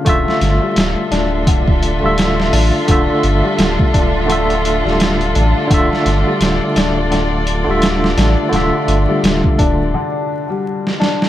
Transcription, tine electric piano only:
X:1
M:4/4
L:1/16
Q:"Swing 16ths" 1/4=85
K:Dm
V:1 name="Tine electric piano"
[A,Fe]8- [A,Fe]3 [D,A,Fe]4- [D,A,Fe] | [D,A,Fe]8 [D,A,Fe]8 | [D,A,Fe]8- [D,A,Fe]3 [D,A,Fe]4- [D,A,Fe] | [D,A,Fe]8 z8 |]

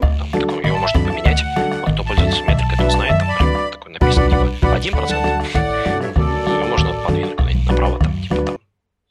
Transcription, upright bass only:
X:1
M:4/4
L:1/8
Q:1/4=196
K:D
V:1 name="Upright bass" clef=bass
D,,4 A,,,2 F,, z | D,,4 A,,,2 F,, z | B,,,4 F,,2 D,, z | z2 B,,, B,,, B,,, z B,,, z |
D,,4 A,,,2 F,, z | D,,4 A,,,2 F,, z | B,,,4 F,,2 D,, z |]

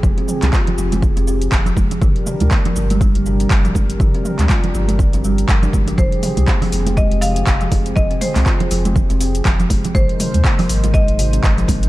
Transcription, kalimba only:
X:1
M:4/4
L:1/16
Q:"Swing 16ths" 1/4=121
K:Fdor
V:1 name="Kalimba" clef=bass
F, C z C F z F, F, z C C z F, F, z F, | F, z C, z B, F, z G, G, z C, C z F, C z | F, C z C F z F, F, z C G, z F, D D, F, | F, z C, z B, F, z A, A, z C, C z F, C z |
F, C z C F z F, F, z C C z F, F, z F, | F, z C, z B, F, z A, A, z C, C z F, C z |]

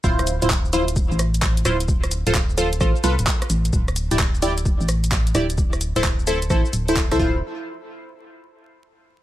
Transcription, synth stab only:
X:1
M:4/4
L:1/16
Q:"Swing 16ths" 1/4=130
K:Dm
V:1 name="Synth stab"
[EFc]3 [EFc] z2 [EFc] z6 z [EFc] z | z3 [FAc] z2 [FAc] z [FAc] z [FA=B] z4 z | z3 [EGd] z2 [EGd] z6 z [EGd] z | z3 [EAc] z2 [EAc] z [EAc] z2 [EAc] z [EAc] [EFc]2 |
z16 |]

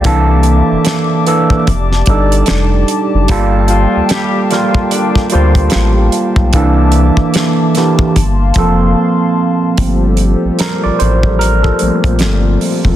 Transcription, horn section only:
X:1
M:4/4
L:1/8
Q:"Swing 16ths" 1/4=74
K:Gm
V:1 name="Horn section"
z8 | z [F,F] [G,G] [F,F] [D,D] [F,F] z2 | z8 | z8 |]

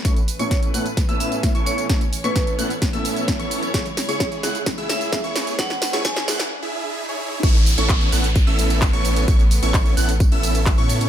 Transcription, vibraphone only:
X:1
M:4/4
L:1/16
Q:1/4=130
K:A
V:1 name="Vibraphone"
z3 c z6 e e z2 c z | z3 B B z8 z3 | z3 c z6 e e z4 | f3 z g z8 z3 |
z16 | z16 |]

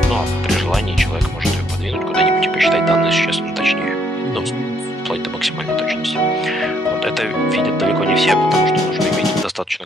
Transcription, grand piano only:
X:1
M:4/4
L:1/16
Q:1/4=127
K:F#mix
V:1 name="Grand piano"
z16 | z2 [Ff]4 [Ee]2 [Ee]6 [Cc]2- | [Cc]6 z8 z2 | [Dd]2 [Dd]2 [Ff]4 [Dd]2 [Dd]4 [Cc]2 |
[Dd]2 [Ee]2 [Ff]2 [Gg]2 [Ff]4 [Dd]3 z |]
V:2 name="Grand piano"
[F,B,C]6 z8 z2 | [F,G,E]16 | [F,A,C]2 z12 z2 | z4 [F,A,D]2 z8 [D,B,]2 |
z4 [D,B,C]2 z8 z2 |]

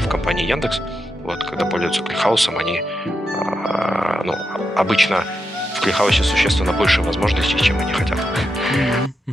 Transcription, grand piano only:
X:1
M:4/4
L:1/8
Q:1/4=159
K:Bm
V:1 name="Grand piano"
[B,Acd]8 | [G,FAB]8 | [E,DFG]8 | [A,GBc]8 |
[B,DAc]6 [B,DAc]2 | [G,ABf]6 [G,ABf]2 |]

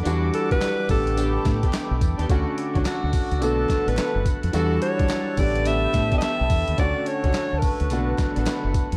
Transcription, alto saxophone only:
X:1
M:4/4
L:1/16
Q:"Swing 16ths" 1/4=107
K:Amix
V:1 name="Alto saxophone"
z2 A B3 A6 z4 | z4 F4 A3 B3 z2 | A2 c4 d2 e3- e/2 ^d/2 e4 | d2 c3- c/2 ^A/2 B4 z6 |]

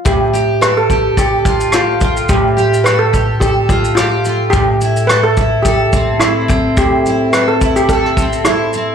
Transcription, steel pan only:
X:1
M:4/4
L:1/16
Q:"Swing 16ths" 1/4=107
K:Gmix
V:1 name="Steel pan"
G4 B A3 G4 F4 | G4 B A3 G4 F4 | G4 B A3 G4 E4 | G4 B A2 G A4 E4 |]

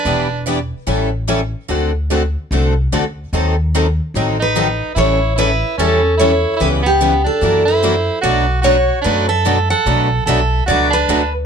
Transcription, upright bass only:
X:1
M:4/4
L:1/8
Q:"Swing" 1/4=147
K:Bm
V:1 name="Upright bass" clef=bass
E,,,4 A,,,4 | D,,4 =C,,2 D,,2 | ^D,,4 A,,,4 | A,,,4 E,,4 |
C,,4 F,,4 | B,,,4 F,,4 | B,,,2 B,,,2 C,,2 D,,2 |]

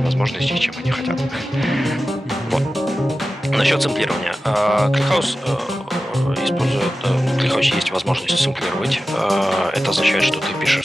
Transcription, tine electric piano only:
X:1
M:4/4
L:1/16
Q:1/4=133
K:Ebmix
V:1 name="Tine electric piano"
z16 | z8 [EGd] z [EGe] z4 z | [EGd]2 [EGe] z12 z | z8 [DFc] z [DFd] z4 z |
[DFc]2 [DFd] z12 z | z8 [EGd] z [EGe] z4 z |]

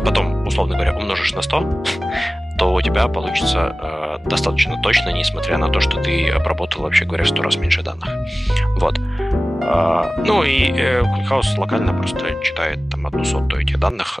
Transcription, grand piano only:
X:1
M:3/4
L:1/8
Q:"Swing" 1/4=142
K:Ab
V:1 name="Grand piano"
e2 z f e2 | d2 z g [_f=f]2 | =e2 z [_g=g] _g2 | f2 z2 [_g=g] f |
e d c B c d | e3 z3 | z2 ^d2 =B2- | =B G2 f2 e- |
e2 c2 g2 | e3 c3 | z6 |]
V:2 name="Grand piano"
[F,B,EG]4- [F,B,EG] z | z [F,B,EG]3 z2 | z [=E,=A,=DG]3 [E,A,D=E] z | z2 [F,B,EG] z3 |
z2 [F,B,EG]3 z | z4 [E,DFA]2 | z6 | z2 [F,=A,=B,=D]3 z |
[C,F,B,E] z [C,F,B,C] z3 | z [C,F,B,E]3 z2 | z2 [F,B,EG] z3 |]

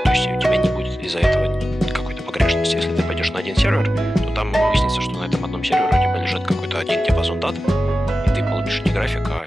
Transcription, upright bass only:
X:1
M:4/4
L:1/8
Q:"Swing" 1/4=102
K:E
V:1 name="Upright bass" clef=bass
B,,,4 F,,,4 | E,,4 G,,,2 A,,,2 | B,,,4 F,,4 | E,,2 F,,,2 G,,,2 A,,,2 |]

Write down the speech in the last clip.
то есть у тебя не будет из-за этого какой-то погрешности. Если ты пойдешь на один сервер, то там выяснится, что на этом одном сервере у тебя лежит какой-то один диапазон дат, и ты получишь не график, а